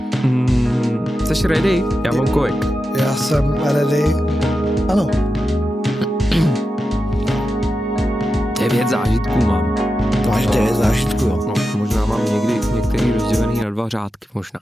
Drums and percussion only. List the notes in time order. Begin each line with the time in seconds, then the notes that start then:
0.12 snare, closed hi-hat
0.48 kick, open hi-hat
0.70 snare
0.83 closed hi-hat
1.06 snare
1.19 closed hi-hat
1.41 kick
1.55 snare, closed hi-hat
1.76 closed hi-hat
1.91 kick, closed hi-hat
2.26 kick, closed hi-hat
2.49 snare
2.62 kick, closed hi-hat
2.84 closed hi-hat
2.98 snare, closed hi-hat
3.21 snare
3.34 kick, closed hi-hat
3.57 snare
3.69 closed hi-hat
4.06 closed hi-hat
4.28 snare
4.41 snare, closed hi-hat
4.64 snare
4.77 kick, closed hi-hat
5.13 kick, closed hi-hat
5.35 snare
5.48 closed hi-hat
5.84 snare, closed hi-hat
6.20 kick, open hi-hat
6.42 snare
6.55 closed hi-hat
6.78 snare
6.91 closed hi-hat
7.13 kick
7.27 snare, closed hi-hat
7.48 closed hi-hat
7.63 kick, closed hi-hat
7.98 kick, closed hi-hat
8.21 snare
8.34 kick, closed hi-hat
8.55 closed hi-hat
8.69 snare, closed hi-hat
8.92 snare
9.05 kick, closed hi-hat
9.28 snare
9.41 closed hi-hat
9.77 closed hi-hat
9.99 snare
10.12 snare, closed hi-hat
10.35 snare
10.48 kick, closed hi-hat
10.83 kick, closed hi-hat, shaker
11.06 snare
11.18 closed hi-hat, shaker
11.41 shaker
11.55 snare, closed hi-hat, shaker
11.90 kick, open hi-hat, triangle, shaker
12.12 snare, shaker
12.26 closed hi-hat, shaker
12.49 snare, shaker
12.62 closed hi-hat, shaker
12.83 kick, shaker
12.98 snare, closed hi-hat, shaker
13.19 closed hi-hat, shaker
13.33 kick, closed hi-hat, shaker
13.55 triangle, shaker